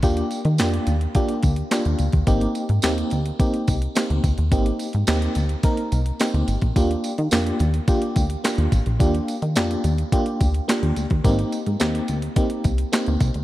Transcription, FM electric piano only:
\new Staff \with { instrumentName = "FM electric piano" } { \time 4/4 \key ees \lydian \tempo 4 = 107 <bes d' f' g'>8 r8 <bes d' f' g'>8 r8 <bes d' f' g'>8 r8 <bes d' f' g'>8 r8 | <bes c' ees' g'>8 r8 <bes c' ees' g'>8 r8 <bes c' ees' g'>8 r8 <bes c' ees' g'>8 r8 | <bes c' ees' g'>8 r8 <bes c' ees' g'>8 r8 <bes c' ees' bes'>8 r8 <bes c' ees' g'>8 r8 | <bes d' f' g'>8 r8 <bes d' f' g'>8 r8 <bes d' f' g'>8 r8 <bes d' f' g'>8 r8 |
<bes d' f' g'>8 r8 <bes d' f' g'>8 r8 <bes d' f' g'>8 r8 <bes d' f' g'>8 r8 | <bes c' ees' g'>8 r8 <bes c' ees' g'>8 r8 <bes c' ees' g'>8 r8 <bes c' ees' g'>8 r8 | }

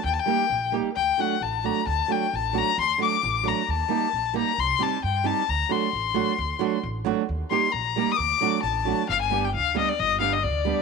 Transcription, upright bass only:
\new Staff \with { instrumentName = "Upright bass" } { \clef bass \time 2/4 \tempo 4 = 133 ees,8 r8 bes,,4 | d,8 r8 a,,4 | d,8 r8 a,,4 | d,8 r8 a,,4 |
ees,8 r8 bes,,4 | c,8 r8 g,4 | d,8 r8 a,,4 | d,8 r8 a,,4 |
ees,8 r8 bes,,4 | d,8 r8 a,,4 | g,,4 d,4 | g,,4 d,4 | }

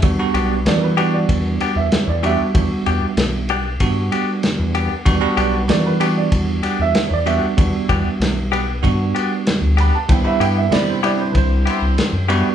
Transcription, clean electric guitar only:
\new Staff \with { instrumentName = "Clean electric guitar" } { \time 4/4 \key e \minor \tempo 4 = 95 r8 <b d' g'>8 r8 <b d' g'>8 r8 <b d' g'>8 r8 <b d' g'>8 | r8 <b d' g'>8 r8 <b d' g'>8 r8 <b d' g'>8 r8 <b d' g'>8 | r8 <b d' g'>8 r8 <b d' g'>8 r8 <b d' g'>8 r8 <b d' g'>8 | r8 <b d' g'>8 r8 <b d' g'>8 r8 <b d' g'>8 r8 <b d' g'>8 |
r8 <g b e' g'>8 r8 <g b e' g'>8 r8 <g b e' g'>8 r8 <g b e' g'>8 | }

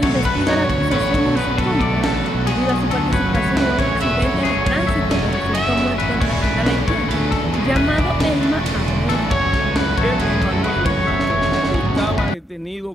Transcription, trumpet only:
\new Staff \with { instrumentName = "Trumpet" } { \time 7/8 \key fis \minor \tempo 4 = 136 r8 b'8 cis''4 cis''4 b'8 | a'4 a'4 r4. | b'8 cis''8 b'8 cis''8 e''8 cis''8 cis''8~ | cis''4 r8 cis''8 e''4 r8 |
r2. r8 | r2. r8 | cis''4 b'8 a'8 gis'8. a'16 b'8 | cis''2. r8 | }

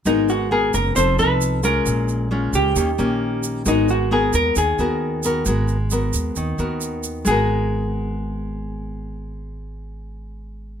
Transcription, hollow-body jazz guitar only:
\new Staff \with { instrumentName = "Hollow-body jazz guitar" } { \time 4/4 \key gis \minor \tempo 4 = 133 dis'8 fis'8 gis'8 ais'8 c''8 b'4 ais'8~ | ais'4 r8 g'2 r8 | dis'8 fis'8 gis'8 ais'8 gis'2~ | gis'2. r4 |
gis'1~ | gis'1 | }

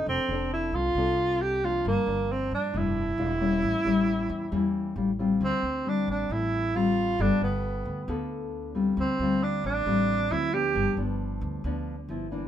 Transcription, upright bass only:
\new Staff \with { instrumentName = "Upright bass" } { \clef bass \time 4/4 \key d \minor \tempo 4 = 135 f,,16 r16 f,,4 c,8 c,2 | g,,16 r16 g,,4 g,8 f,,4 e,,4 | a,,16 r16 a,,4 e,8 e,4 a,,4 | d,16 r16 d,4 a,,8 a,,2 |
g,,16 r16 g,,4 d,8 d,2 | d,16 r16 d,4 a,,8 a,,4 d,4 | g,,16 r16 g,,4 d,8 d,4 g,,4 | }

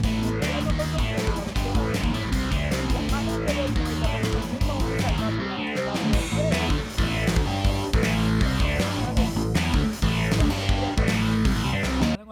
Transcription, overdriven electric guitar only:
\new Staff \with { instrumentName = "Overdriven electric guitar" } { \clef bass \time 4/4 \key g \lydian \tempo 4 = 158 <a, e a>4 <d a d'>8 <a, e>16 <dis bes dis'>8. <a e' a'>8. <a, e>16 r8 | <g, d g>8 <a, e a>8 <g, d>16 <dis bes>16 <a e'>16 <a, e>16 <c g c'>8 <d a d'>8 <c g c'>8 <a, e>16 <d a>16 | <a, e a>4 <d a d'>8 <a, e>16 <dis bes dis'>8. <a e' a'>8. <a, e>16 r8 | <g, d g>8 <a, e a>8 <g, d>16 <dis bes>16 <a e'>16 <a, e>16 <c g c'>8 <d a d'>8 <c g c'>8 <a, e>16 <d a>16 |
<a, e>16 r16 <a, e>8 <e b e'>8 <d a>16 r8 <a, e a>8. <a, e>16 <d a>16 <g d' g'>8~ | <g d' g'>8 r16 <a, e a>4~ <a, e a>16 <c g c'>8 <d a d'>8 <g d' g'>8 <a, e>16 <a, e>16 | <a, e>16 r16 <a, e>8 <e b e'>8 <d a>16 r8 <a, e a>8. <a, e>16 <d a>16 <g d' g'>8~ | <g d' g'>8 r16 <a, e a>4~ <a, e a>16 <c g>16 <a, e>16 <c g>16 <g d'>16 <c g c'>8 <dis bes dis'>8 | }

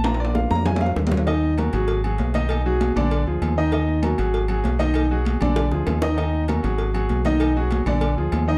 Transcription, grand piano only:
\new Staff \with { instrumentName = "Grand piano" } { \time 4/4 \key ees \minor \tempo 4 = 196 << { bes''8 d''8 f''8 bes''8 aes''8 <fes'' f''>8 r4 | <ees ees' ees''>4 <ges ges' bes'>8 <ges ges' aes'>4 <ges ges' aes'>4 <ees ees' ees''>8~ | <ees ees' ees''>8 <fis fis' gis'>4 <d d' d''>4 <f f' aes'>4 <ees ees' ees''>8 | <ees ees' ees''>4 <ges ges' bes'>8 <ges ges' aes'>4 <ges ges' aes'>4 <ees ees' ees''>8~ |
<ees ees' ees''>8 <fis fis' gis'>4 <d d' d''>4 <f f' aes'>4 <ees ees' ees''>8 | <ees ees' ees''>4 <ges ges' bes'>8 <ges ges' aes'>4 <ges ges' aes'>4 <ees ees' ees''>8~ | <ees ees' ees''>8 <fis fis' gis'>4 <d d' d''>4 <f f' aes'>4 <ees ees' ees''>8 | } \\ { <bes d' f'>1 | r1 | r1 | r1 |
r1 | r1 | r1 | } >> }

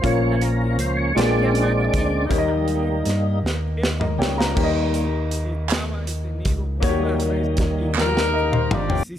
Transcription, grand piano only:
<<
  \new Staff \with { instrumentName = "Grand piano" } { \time 6/8 \key ees \mixolydian \tempo 4. = 53 << { r2. | r2 r16 <bes' ees''>16 <des'' g''>16 <f'' bes''>16~ | <f'' bes''>16 r2 r8. | r2 <bes' ees''>16 <c'' f''>8 <des'' g''>16 | } \\ { <bes des' f' des''>4. <bes f' aes' d''>4. | <bes ees' g' des'' ees''>2. | <bes ees' g' des'' ees''>2. | <bes ees' ges' g' des''>2. | } >> }
  \new Staff \with { instrumentName = "Grand piano" } { \clef bass \time 6/8 \key ees \mixolydian bes,4. bes,4. | ees4. r4. | ees4. r4. | ees4. r4. | }
>>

